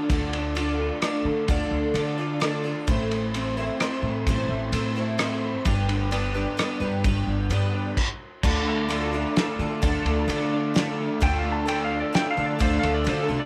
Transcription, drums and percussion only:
0.10 kick loud
0.10 ride medium
0.33 ride medium
0.56 ride medium
1.02 cross-stick medium
1.02 ride medium
1.48 kick medium
1.48 ride medium
1.95 ride medium
2.41 cross-stick medium
2.41 ride medium
2.88 kick loud
2.88 ride medium
3.11 ride medium
3.34 ride medium
3.80 cross-stick medium
3.80 ride medium
4.27 kick loud
4.27 ride medium
4.73 ride medium
5.19 cross-stick medium
5.19 ride medium
5.65 kick loud
5.65 ride medium
5.89 ride medium
6.12 ride medium
6.59 cross-stick medium
6.59 ride medium
7.04 kick loud
7.04 ride medium
7.50 ride medium
7.97 kick medium
7.97 crash medium
8.43 kick loud
8.43 crash medium
8.90 ride medium
9.37 snare medium
9.37 ride medium
9.83 kick loud
9.83 ride medium
10.06 ride soft
10.29 ride medium
10.76 snare medium
10.76 ride medium
11.22 kick loud
11.22 ride medium
11.68 ride medium
12.15 snare medium
12.15 ride medium
12.60 kick loud
12.60 ride medium
12.83 ride medium
13.07 ride medium

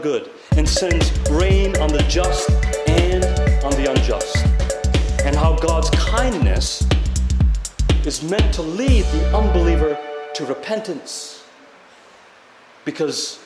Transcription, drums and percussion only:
0.52 kick loud
0.52 closed hi-hat medium
0.52 low woodblock soft
0.66 snare medium
0.66 closed hi-hat soft
0.76 closed hi-hat medium
0.76 open hi-hat medium
0.76 high bongo medium
0.91 closed hi-hat medium
0.91 high woodblock medium
0.91 low woodblock soft
1.00 kick loud
1.00 snare loud
1.00 snare medium
1.00 closed hi-hat medium
1.15 closed hi-hat soft
1.26 open hi-hat loud
1.26 open hi-hat medium
1.26 high bongo soft
1.26 low woodblock soft
1.40 closed hi-hat medium
1.40 closed hi-hat soft
1.50 kick loud
1.50 closed hi-hat medium
1.65 closed hi-hat soft
1.65 low woodblock soft
1.75 closed hi-hat medium
1.75 open hi-hat medium
1.75 high bongo medium
1.75 high woodblock medium
1.89 closed hi-hat medium
1.99 kick loud
1.99 snare loud
1.99 closed hi-hat medium
1.99 low woodblock soft
2.14 closed hi-hat soft
2.24 closed hi-hat medium
2.24 open hi-hat medium
2.24 high bongo medium
2.38 snare medium
2.38 open hi-hat soft
2.38 low woodblock soft
2.49 kick loud
2.49 closed hi-hat medium
2.63 snare soft
2.63 closed hi-hat soft
2.63 high woodblock medium
2.73 closed hi-hat medium
2.73 open hi-hat medium
2.73 high bongo soft
2.73 low woodblock soft
2.88 closed hi-hat medium
2.88 mid tom medium
2.98 kick loud
2.98 snare loud
2.98 closed hi-hat medium
3.12 closed hi-hat soft
3.12 low woodblock soft
3.22 closed hi-hat medium
3.22 open hi-hat medium
3.22 high bongo medium
3.37 closed hi-hat medium
3.47 kick loud
3.47 closed hi-hat medium
3.47 high woodblock medium
3.47 low woodblock soft
3.61 closed hi-hat soft
3.71 closed hi-hat medium
3.71 open hi-hat loud
3.71 high bongo medium
3.86 closed hi-hat medium
3.86 low woodblock soft
3.96 kick loud
3.96 snare loud
3.96 closed hi-hat medium
4.10 closed hi-hat soft
4.20 closed hi-hat medium
4.20 open hi-hat loud
4.20 high bongo soft
4.20 low woodblock soft
4.35 snare soft
4.35 open hi-hat soft
4.35 high woodblock medium
4.45 kick loud
4.45 closed hi-hat medium
4.59 snare medium
4.59 closed hi-hat soft
4.59 low woodblock soft
4.70 closed hi-hat medium
4.70 open hi-hat medium
4.70 high bongo medium
4.84 closed hi-hat medium
4.94 kick loud
4.94 snare medium
4.94 snare loud
4.94 closed hi-hat loud
4.94 low woodblock soft
5.09 closed hi-hat soft
5.19 open hi-hat medium
5.19 open hi-hat loud
5.19 high bongo medium
5.19 high woodblock medium
5.33 closed hi-hat medium
5.33 closed hi-hat soft
5.33 low woodblock soft
5.44 kick loud
5.44 closed hi-hat medium
5.58 closed hi-hat soft
5.68 closed hi-hat medium
5.68 open hi-hat loud
5.68 high bongo soft
5.68 low woodblock soft
5.83 closed hi-hat medium
5.93 kick loud
5.93 snare loud
5.93 closed hi-hat medium
6.07 closed hi-hat soft
6.07 high woodblock medium
6.07 low woodblock soft
6.17 closed hi-hat medium
6.17 open hi-hat loud
6.17 high bongo medium
6.32 snare medium
6.32 open hi-hat soft
6.42 kick loud
6.56 closed hi-hat soft
6.67 open hi-hat medium
6.81 open hi-hat soft
6.91 kick loud
6.91 snare medium
7.06 closed hi-hat soft
7.16 open hi-hat loud
7.30 closed hi-hat medium
7.40 kick loud
7.55 closed hi-hat soft
7.65 open hi-hat loud
7.79 closed hi-hat medium
7.90 kick loud
7.90 snare medium
8.04 closed hi-hat soft
8.14 open hi-hat loud
8.28 open hi-hat soft
8.39 kick loud
8.39 snare medium
8.88 kick loud
8.88 crash medium

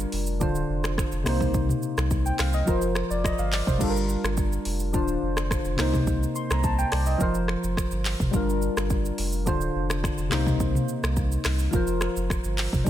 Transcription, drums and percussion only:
0.00 shaker soft
0.12 open hi-hat medium
0.27 shaker medium
0.41 kick loud
0.41 shaker medium
0.55 shaker medium
0.84 finger snap medium
0.84 cross-stick loud
0.84 shaker medium
0.98 finger snap medium
0.98 kick medium
0.98 cross-stick loud
0.98 shaker medium
1.12 shaker soft
1.26 finger snap medium
1.26 cross-stick loud
1.26 open hi-hat medium
1.26 shaker medium
1.41 kick loud
1.41 mid tom loud
1.41 shaker medium
1.54 kick loud
1.54 shaker medium
1.69 mid tom medium
1.69 shaker medium
1.83 shaker medium
1.98 finger snap medium
1.98 cross-stick loud
1.98 shaker medium
2.11 kick loud
2.11 shaker medium
2.26 shaker medium
2.39 finger snap medium
2.39 cross-stick loud
2.39 clap loud
2.39 open hi-hat medium
2.39 shaker medium
2.53 shaker medium
2.67 kick loud
2.67 shaker medium
2.82 shaker medium
2.95 finger snap medium
2.95 cross-stick loud
2.95 shaker soft
3.11 shaker medium
3.24 finger snap medium
3.24 kick medium
3.24 cross-stick loud
3.24 shaker medium
3.38 shaker soft
3.53 clap loud
3.53 open hi-hat medium
3.53 shaker medium
3.67 kick loud
3.67 mid tom loud
3.67 shaker medium
3.81 kick loud
3.81 crash loud
3.81 shaker medium
3.97 shaker medium
4.09 shaker medium
4.24 finger snap medium
4.24 cross-stick loud
4.24 shaker medium
4.37 kick loud
4.37 shaker medium
4.53 shaker soft
4.65 open hi-hat medium
4.80 shaker medium
4.94 kick loud
4.94 shaker medium
5.08 shaker medium
5.37 finger snap medium
5.37 cross-stick loud
5.37 shaker medium
5.51 finger snap medium
5.51 kick loud
5.51 cross-stick loud
5.51 shaker medium
5.65 shaker soft
5.79 finger snap medium
5.79 cross-stick loud
5.79 clap loud
5.79 open hi-hat medium
5.79 shaker medium
5.94 kick medium
5.94 mid tom loud
5.94 shaker medium
6.07 kick loud
6.07 shaker medium
6.23 shaker medium
6.35 shaker medium
6.51 finger snap medium
6.51 cross-stick loud
6.51 shaker medium
6.64 kick loud
6.64 shaker medium
6.79 shaker soft
6.92 finger snap medium
6.92 cross-stick loud
6.92 open hi-hat medium
7.06 shaker medium
7.20 kick loud
7.20 shaker medium
7.34 shaker medium
7.48 finger snap medium
7.48 cross-stick loud
7.64 shaker medium
7.77 finger snap medium
7.77 kick medium
7.77 cross-stick loud
7.77 shaker medium
7.91 shaker soft
8.05 clap loud
8.05 open hi-hat medium
8.05 shaker medium
8.20 kick medium
8.20 mid tom loud
8.20 shaker medium
8.34 kick loud
8.34 shaker medium
8.50 shaker medium
8.62 shaker medium
8.77 finger snap medium
8.77 cross-stick loud
8.77 shaker medium
8.90 kick loud
8.90 shaker medium
9.05 shaker soft
9.18 open hi-hat medium
9.32 shaker medium
9.47 kick loud
9.47 shaker medium
9.61 shaker medium
9.90 finger snap medium
9.90 cross-stick loud
9.90 shaker medium
10.04 finger snap medium
10.04 kick loud
10.04 cross-stick loud
10.04 shaker medium
10.18 shaker soft
10.32 finger snap medium
10.32 cross-stick loud
10.32 clap loud
10.32 open hi-hat medium
10.32 shaker medium
10.46 kick loud
10.46 mid tom loud
10.46 shaker medium
10.60 kick loud
10.60 shaker medium
10.75 mid tom medium
10.75 shaker medium
10.89 shaker medium
11.04 finger snap medium
11.04 cross-stick loud
11.04 shaker medium
11.17 kick loud
11.17 shaker medium
11.32 shaker soft
11.45 finger snap medium
11.45 cross-stick loud
11.45 clap loud
11.45 open hi-hat medium
11.45 shaker medium
11.59 shaker medium
11.73 kick loud
11.73 shaker medium
11.87 shaker medium
12.01 finger snap medium
12.01 cross-stick loud
12.01 shaker soft
12.16 shaker medium
12.30 finger snap medium
12.30 kick loud
12.30 cross-stick loud
12.30 shaker medium
12.44 shaker soft
12.58 clap loud
12.58 open hi-hat medium
12.58 shaker medium
12.73 kick medium
12.73 mid tom loud
12.73 shaker medium
12.86 shaker medium

